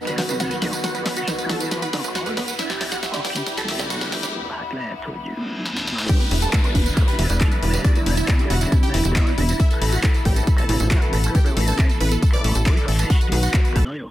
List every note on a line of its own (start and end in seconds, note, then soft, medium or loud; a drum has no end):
0.00 2.55 D#3 medium
0.00 2.55 F#3 medium
0.00 2.55 B3 medium
0.00 2.55 F#4 medium
0.00 riser medium
0.07 0.15 B4 medium
0.07 0.15 B5 loud
0.07 closed hi-hat soft
0.07 tambourine soft
0.18 0.26 B1 loud
0.18 0.24 F#4 medium
0.18 0.26 B4 medium
0.18 snare medium
0.18 open hi-hat loud
0.29 0.45 B1 medium
0.29 0.33 B4 medium
0.29 0.37 B4 medium
0.29 closed hi-hat soft
0.29 tambourine medium
0.40 0.48 F#4 medium
0.40 0.48 F#5 medium
0.40 0.44 B5 loud
0.40 snare medium
0.40 closed hi-hat medium
0.40 tambourine medium
0.51 0.59 B4 medium
0.51 0.57 F#5 medium
0.51 closed hi-hat soft
0.51 tambourine soft
0.62 0.78 B1 medium
0.62 0.68 D#4 medium
0.62 0.70 B4 medium
0.62 snare medium
0.62 open hi-hat medium
0.73 0.80 B4 medium
0.73 closed hi-hat soft
0.73 tambourine medium
0.84 0.91 F#4 medium
0.84 0.90 F#4 medium
0.84 0.91 F#5 loud
0.84 snare medium
0.84 closed hi-hat medium
0.84 tambourine medium
0.95 1.02 B4 medium
0.95 0.98 B4 medium
0.95 closed hi-hat soft
0.95 tambourine soft
1.06 1.22 B1 loud
1.06 1.13 B4 medium
1.06 1.09 B5 loud
1.06 snare medium
1.06 open hi-hat loud
1.17 1.24 F#4 medium
1.17 1.24 F#5 medium
1.17 1.23 F#5 medium
1.17 closed hi-hat soft
1.17 tambourine medium
1.28 1.34 D#4 medium
1.28 1.35 B4 medium
1.28 snare medium
1.28 closed hi-hat medium
1.28 tambourine medium
1.39 1.46 B4 medium
1.39 closed hi-hat soft
1.39 tambourine soft
1.49 1.66 B1 medium
1.49 1.56 F#4 medium
1.49 1.57 A4 medium
1.49 1.57 A5 loud
1.49 snare medium
1.49 open hi-hat medium
1.60 1.68 B4 medium
1.60 1.64 B4 medium
1.60 closed hi-hat soft
1.60 tambourine medium
1.71 1.79 B4 medium
1.71 1.75 B5 loud
1.71 snare medium
1.71 closed hi-hat medium
1.71 tambourine medium
1.82 1.90 B4 medium
1.82 1.88 F#5 medium
1.82 1.90 B5 medium
1.82 closed hi-hat soft
1.82 tambourine soft
1.93 2.01 B1 loud
1.93 1.99 D#4 medium
1.93 2.01 B4 medium
1.93 snare medium
1.93 open hi-hat loud
2.04 2.21 B1 loud
2.04 2.12 B4 medium
2.04 closed hi-hat soft
2.04 tambourine medium
2.15 2.21 F#4 medium
2.15 2.23 F#4 medium
2.15 2.23 F#5 loud
2.15 snare medium
2.15 closed hi-hat medium
2.15 tambourine medium
2.26 2.30 B4 medium
2.26 2.34 B4 medium
2.26 closed hi-hat soft
2.26 tambourine soft
2.37 2.54 B1 medium
2.37 2.45 B4 medium
2.37 2.41 B5 loud
2.37 snare medium
2.37 open hi-hat medium
2.48 2.56 B4 medium
2.48 2.54 F#5 medium
2.48 closed hi-hat soft
2.48 tambourine medium
2.59 6.06 D3 medium
2.59 6.06 G3 medium
2.59 6.06 B3 medium
2.59 2.65 D4 medium
2.59 6.06 E4 medium
2.59 2.67 E4 medium
2.59 2.67 E5 loud
2.59 snare medium
2.59 closed hi-hat medium
2.59 tambourine medium
2.70 2.78 G4 medium
2.70 snare medium
2.70 closed hi-hat soft
2.70 tambourine soft
2.81 2.97 G1 loud
2.81 2.87 E4 medium
2.81 2.89 G4 medium
2.81 snare medium
2.81 open hi-hat loud
2.92 3.00 F#4 medium
2.92 2.95 G4 medium
2.92 3.00 F#5 loud
2.92 snare medium
2.92 closed hi-hat soft
2.92 tambourine medium
3.03 3.10 G4 medium
3.03 3.06 E5 loud
3.03 snare medium
3.03 closed hi-hat medium
3.03 tambourine medium
3.14 3.21 G4 medium
3.14 3.20 D5 medium
3.14 snare medium
3.14 closed hi-hat soft
3.14 tambourine soft
3.25 3.41 G1 medium
3.25 3.31 D4 medium
3.25 3.32 G4 medium
3.25 3.32 G5 loud
3.25 snare loud
3.25 open hi-hat medium
3.36 3.43 G4 medium
3.36 snare medium
3.36 closed hi-hat soft
3.36 tambourine medium
3.47 3.53 E4 medium
3.47 3.54 G4 medium
3.47 snare loud
3.47 closed hi-hat medium
3.47 tambourine medium
3.57 3.61 G4 medium
3.57 3.65 A4 medium
3.57 3.65 A5 loud
3.57 snare medium
3.57 closed hi-hat soft
3.57 tambourine soft
3.68 3.77 G1 loud
3.68 3.76 G4 medium
3.68 3.72 E5 loud
3.68 snare loud
3.68 open hi-hat loud
3.79 3.96 G1 loud
3.79 3.87 G4 medium
3.79 3.86 D5 medium
3.79 snare medium
3.79 tambourine medium
3.90 3.96 D4 medium
3.90 3.98 F#4 medium
3.90 3.98 F#5 loud
3.90 snare loud
3.90 closed hi-hat medium
3.90 tambourine medium
4.01 4.09 G4 medium
4.01 snare medium
4.01 closed hi-hat soft
4.01 tambourine soft
4.12 4.29 G1 medium
4.12 4.18 E4 medium
4.12 4.20 G4 medium
4.12 snare loud
4.12 open hi-hat medium
4.23 4.31 G4 medium
4.23 4.27 G4 medium
4.23 snare medium
4.23 closed hi-hat soft
4.23 tambourine medium
5.22 reverse cymbal medium
5.66 snare medium
5.77 snare medium
5.87 snare medium
5.98 snare medium
6.09 9.56 D3 medium
6.09 9.56 G3 medium
6.09 9.56 B3 medium
6.09 6.15 D4 medium
6.09 13.06 E4 medium
6.09 6.17 G4 medium
6.09 6.17 G5 loud
6.09 kick loud
6.09 closed hi-hat medium
6.09 tambourine medium
6.09 crash loud
6.09 downlifter medium
6.20 6.28 B4 medium
6.20 closed hi-hat soft
6.20 tambourine soft
6.31 6.48 E1 loud
6.31 6.37 E4 medium
6.31 6.39 B4 medium
6.31 open hi-hat loud
6.42 6.46 G4 medium
6.42 6.50 A4 medium
6.42 6.50 A5 loud
6.42 closed hi-hat soft
6.42 tambourine medium
6.53 6.61 B4 medium
6.53 6.57 E5 loud
6.53 kick loud
6.53 clap loud
6.53 closed hi-hat medium
6.53 tambourine medium
6.64 6.72 B4 medium
6.64 6.70 D5 medium
6.64 closed hi-hat soft
6.64 tambourine soft
6.75 6.91 E1 medium
6.75 6.81 D4 medium
6.75 6.83 B4 medium
6.75 6.83 B5 loud
6.75 kick medium
6.75 open hi-hat medium
6.86 6.94 B4 medium
6.86 closed hi-hat soft
6.86 tambourine medium
6.97 7.03 E4 medium
6.97 7.05 B4 medium
6.97 kick loud
6.97 closed hi-hat medium
6.97 tambourine medium
7.08 7.12 G4 medium
7.08 7.16 B4 medium
7.08 7.16 B5 loud
7.08 closed hi-hat soft
7.08 tambourine soft
7.19 7.27 E1 loud
7.19 7.26 B4 medium
7.19 7.22 E5 loud
7.19 open hi-hat loud
7.30 7.46 E1 loud
7.30 7.37 B4 medium
7.30 7.36 D5 medium
7.30 closed hi-hat soft
7.30 tambourine medium
7.41 7.47 D4 medium
7.41 7.48 A4 medium
7.41 7.48 A5 loud
7.41 kick loud
7.41 clap loud
7.41 closed hi-hat medium
7.41 tambourine medium
7.52 7.59 B4 medium
7.52 closed hi-hat soft
7.52 tambourine soft
7.63 7.79 E1 medium
7.63 7.69 E4 medium
7.63 7.70 B4 medium
7.63 open hi-hat loud
7.73 7.77 G4 medium
7.73 7.81 B4 medium
7.73 closed hi-hat soft
7.73 tambourine medium
7.84 7.92 D4 medium
7.84 7.92 D5 loud
7.84 7.88 E5 loud
7.84 kick loud
7.84 closed hi-hat medium
7.84 tambourine soft
7.95 8.03 E4 medium
7.95 8.02 D5 medium
7.95 closed hi-hat soft
7.95 tambourine soft
8.06 8.23 E1 loud
8.06 8.13 D4 medium
8.06 8.14 E4 medium
8.06 open hi-hat loud
8.17 8.25 E4 medium
8.17 8.25 E5 loud
8.17 closed hi-hat soft
8.17 tambourine medium
8.28 8.36 E4 medium
8.28 8.34 E4 medium
8.28 kick loud
8.28 clap loud
8.28 closed hi-hat medium
8.28 tambourine soft
8.39 8.47 E4 medium
8.39 8.43 G4 medium
8.39 closed hi-hat soft
8.39 tambourine soft
8.50 8.67 E1 medium
8.50 8.58 F#4 medium
8.50 8.54 E5 loud
8.50 8.58 F#5 loud
8.50 open hi-hat loud
8.61 8.69 E4 medium
8.61 8.67 D5 medium
8.61 closed hi-hat soft
8.61 tambourine medium
8.72 8.78 D4 medium
8.72 8.80 E4 medium
8.72 kick loud
8.72 closed hi-hat medium
8.72 tambourine medium
8.83 8.91 G4 medium
8.83 8.91 G5 loud
8.83 closed hi-hat soft
8.83 tambourine soft
8.94 9.02 E1 loud
8.94 9.02 E4 medium
8.94 9.00 E4 medium
8.94 open hi-hat loud
9.05 9.21 E1 loud
9.05 9.13 E4 medium
9.05 9.09 G4 medium
9.05 closed hi-hat soft
9.05 tambourine medium
9.16 9.24 E4 medium
9.16 9.24 E5 loud
9.16 9.20 E5 loud
9.16 kick loud
9.16 clap loud
9.16 closed hi-hat medium
9.16 tambourine medium
9.27 9.35 E4 medium
9.27 9.33 D5 medium
9.27 closed hi-hat soft
9.27 tambourine soft
9.38 9.54 E1 medium
9.38 9.44 D4 medium
9.38 9.45 E4 medium
9.38 open hi-hat loud
9.49 9.56 E4 medium
9.49 closed hi-hat soft
9.49 tambourine medium
9.60 13.07 B2 medium
9.60 13.07 E3 medium
9.60 13.07 A3 medium
9.60 9.67 E4 medium
9.60 9.66 A4 medium
9.60 9.67 E5 loud
9.60 kick loud
9.60 closed hi-hat medium
9.60 tambourine medium
9.71 9.78 A4 medium
9.71 9.74 B4 medium
9.71 closed hi-hat soft
9.71 tambourine soft
9.81 9.98 A1 loud
9.81 9.89 A4 medium
9.81 9.85 B5 loud
9.81 open hi-hat loud
9.92 10.00 F#4 medium
9.92 10.00 F#5 medium
9.92 9.99 A5 medium
9.92 closed hi-hat soft
9.92 tambourine medium
10.03 10.10 E4 medium
10.03 10.11 A4 medium
10.03 kick loud
10.03 clap loud
10.03 closed hi-hat medium
10.03 tambourine medium
10.14 10.22 A4 medium
10.14 closed hi-hat soft
10.14 tambourine soft
10.25 10.42 A1 medium
10.25 10.33 G4 medium
10.25 10.31 A4 medium
10.25 10.33 G5 loud
10.25 kick medium
10.25 open hi-hat loud
10.36 10.44 A4 medium
10.36 10.40 B4 medium
10.36 closed hi-hat soft
10.36 tambourine medium
10.47 10.55 A4 medium
10.47 10.51 B5 loud
10.47 kick loud
10.47 closed hi-hat medium
10.47 tambourine medium
10.58 10.66 A4 medium
10.58 10.64 A5 medium
10.58 10.66 A5 loud
10.58 closed hi-hat soft
10.58 tambourine soft
10.69 10.77 A1 loud
10.69 10.75 E4 medium
10.69 10.77 A4 medium
10.69 open hi-hat loud
10.80 10.97 A1 loud
10.80 10.88 A4 medium
10.80 closed hi-hat soft
10.80 tambourine medium
10.91 10.99 F#4 medium
10.91 10.97 A4 medium
10.91 10.99 F#5 loud
10.91 kick loud
10.91 clap loud
10.91 closed hi-hat medium
10.91 tambourine medium
11.02 11.10 A4 medium
11.02 11.06 B4 medium
11.02 closed hi-hat soft
11.02 tambourine soft
11.13 11.29 A1 medium
11.13 11.21 A4 medium
11.13 11.17 B5 loud
11.13 open hi-hat loud
11.24 11.32 A4 medium
11.24 11.30 A5 medium
11.24 closed hi-hat soft
11.24 tambourine medium
11.35 11.41 E4 medium
11.35 11.43 G4 medium
11.35 11.43 G5 loud
11.35 kick loud
11.35 closed hi-hat medium
11.35 tambourine medium
11.46 11.54 A4 medium
11.46 closed hi-hat soft
11.46 tambourine soft
11.57 11.73 A1 loud
11.57 11.63 A4 medium
11.57 11.64 A4 medium
11.57 open hi-hat loud
11.68 11.75 A4 medium
11.68 11.71 B4 medium
11.68 11.75 A5 loud
11.68 closed hi-hat soft
11.68 tambourine medium
11.79 11.82 B5 loud
11.79 kick loud
11.79 clap loud
11.79 closed hi-hat medium
11.79 tambourine medium
11.89 11.97 A4 medium
11.89 11.96 A5 medium
11.89 closed hi-hat soft
11.89 tambourine soft
12.01 12.17 A1 medium
12.01 12.07 E4 medium
12.01 12.08 B4 medium
12.01 12.08 B5 loud
12.01 open hi-hat loud
12.12 12.19 A4 medium
12.12 closed hi-hat soft
12.12 tambourine medium
12.22 12.29 A4 medium
12.22 12.30 A4 medium
12.22 kick loud
12.22 closed hi-hat medium
12.22 tambourine medium
12.33 12.37 B4 medium
12.33 12.41 D5 medium
12.33 12.41 D6 loud
12.33 closed hi-hat soft
12.33 tambourine soft
12.44 12.53 A1 loud
12.44 12.52 A4 medium
12.44 12.48 B5 loud
12.44 open hi-hat loud
12.55 12.72 A1 loud
12.55 12.63 A4 medium
12.55 12.61 A5 medium
12.55 closed hi-hat soft
12.55 tambourine medium
12.66 12.72 E4 medium
12.66 12.74 D5 medium
12.66 12.74 D6 loud
12.66 kick loud
12.66 clap loud
12.66 closed hi-hat medium
12.66 tambourine medium
12.77 12.85 A4 medium
12.77 closed hi-hat soft
12.77 tambourine soft
12.88 13.05 A1 medium
12.88 12.94 A4 medium
12.88 12.96 A4 medium
12.88 open hi-hat loud
12.99 13.07 A4 medium
12.99 13.03 B4 medium
12.99 closed hi-hat soft
12.99 tambourine medium
13.10 13.85 D#3 medium
13.10 13.85 F#3 medium
13.10 13.85 B3 medium
13.10 13.85 F#4 medium
13.10 13.18 F#4 medium
13.10 13.18 F#5 loud
13.10 13.14 B5 loud
13.10 kick loud
13.10 closed hi-hat medium
13.10 tambourine medium
13.21 13.29 B4 medium
13.21 13.27 F#5 medium
13.21 closed hi-hat soft
13.21 tambourine soft
13.32 13.48 B1 loud
13.32 13.38 D#4 medium
13.32 13.40 B4 medium
13.32 open hi-hat loud
13.43 13.51 F#4 medium
13.43 13.51 F#5 loud
13.43 closed hi-hat soft
13.43 tambourine medium
13.54 13.60 F#4 medium
13.54 13.62 B4 medium
13.54 kick loud
13.54 clap loud
13.54 closed hi-hat medium
13.54 tambourine medium
13.65 13.68 B4 medium
13.65 13.73 B4 medium
13.65 closed hi-hat soft
13.65 tambourine soft
13.76 13.85 B1 medium
13.76 13.84 A4 medium
13.76 13.83 A5 loud
13.76 13.79 B5 loud
13.76 kick medium
13.76 open hi-hat medium